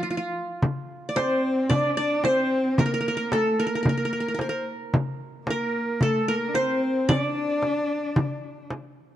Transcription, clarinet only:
0, 0, Header, 1, 2, 480
1, 0, Start_track
1, 0, Tempo, 538600
1, 553, Time_signature, 4, 2, 24, 8
1, 8155, End_track
2, 0, Start_track
2, 0, Title_t, "Clarinet"
2, 0, Program_c, 0, 71
2, 0, Note_on_c, 0, 65, 69
2, 321, Note_off_c, 0, 65, 0
2, 1039, Note_on_c, 0, 72, 82
2, 1259, Note_off_c, 0, 72, 0
2, 1275, Note_on_c, 0, 72, 69
2, 1528, Note_on_c, 0, 74, 77
2, 1542, Note_off_c, 0, 72, 0
2, 1756, Note_off_c, 0, 74, 0
2, 1762, Note_on_c, 0, 74, 82
2, 1997, Note_on_c, 0, 72, 79
2, 2010, Note_off_c, 0, 74, 0
2, 2473, Note_off_c, 0, 72, 0
2, 2478, Note_on_c, 0, 70, 75
2, 2954, Note_on_c, 0, 69, 71
2, 2967, Note_off_c, 0, 70, 0
2, 3202, Note_on_c, 0, 70, 74
2, 3215, Note_off_c, 0, 69, 0
2, 3917, Note_on_c, 0, 72, 62
2, 3930, Note_off_c, 0, 70, 0
2, 4156, Note_off_c, 0, 72, 0
2, 4884, Note_on_c, 0, 70, 71
2, 5363, Note_on_c, 0, 69, 70
2, 5376, Note_off_c, 0, 70, 0
2, 5598, Note_on_c, 0, 70, 77
2, 5611, Note_off_c, 0, 69, 0
2, 5846, Note_on_c, 0, 72, 83
2, 5860, Note_off_c, 0, 70, 0
2, 6074, Note_off_c, 0, 72, 0
2, 6079, Note_on_c, 0, 72, 76
2, 6312, Note_on_c, 0, 74, 88
2, 6325, Note_off_c, 0, 72, 0
2, 7754, Note_off_c, 0, 74, 0
2, 8155, End_track
0, 0, End_of_file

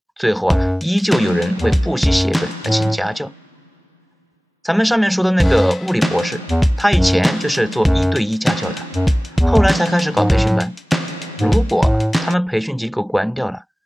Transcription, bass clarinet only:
0, 0, Header, 1, 2, 480
1, 0, Start_track
1, 0, Tempo, 612245
1, 396, Time_signature, 4, 2, 24, 8
1, 9676, End_track
2, 0, Start_track
2, 0, Title_t, "Bass clarinet"
2, 0, Program_c, 0, 71
2, 397, Note_on_c, 0, 42, 102
2, 605, Note_off_c, 0, 42, 0
2, 1257, Note_on_c, 0, 40, 84
2, 1346, Note_off_c, 0, 40, 0
2, 1594, Note_on_c, 0, 42, 93
2, 1804, Note_off_c, 0, 42, 0
2, 2080, Note_on_c, 0, 45, 97
2, 2287, Note_off_c, 0, 45, 0
2, 4237, Note_on_c, 0, 42, 104
2, 4446, Note_off_c, 0, 42, 0
2, 5097, Note_on_c, 0, 40, 95
2, 5185, Note_off_c, 0, 40, 0
2, 5435, Note_on_c, 0, 42, 98
2, 5644, Note_off_c, 0, 42, 0
2, 6159, Note_on_c, 0, 42, 110
2, 6367, Note_off_c, 0, 42, 0
2, 7017, Note_on_c, 0, 42, 90
2, 7106, Note_off_c, 0, 42, 0
2, 7355, Note_on_c, 0, 40, 103
2, 7565, Note_off_c, 0, 40, 0
2, 7977, Note_on_c, 0, 44, 93
2, 8066, Note_off_c, 0, 44, 0
2, 8078, Note_on_c, 0, 45, 109
2, 8286, Note_off_c, 0, 45, 0
2, 8937, Note_on_c, 0, 44, 91
2, 9026, Note_off_c, 0, 44, 0
2, 9275, Note_on_c, 0, 45, 94
2, 9484, Note_off_c, 0, 45, 0
2, 9676, End_track
0, 0, End_of_file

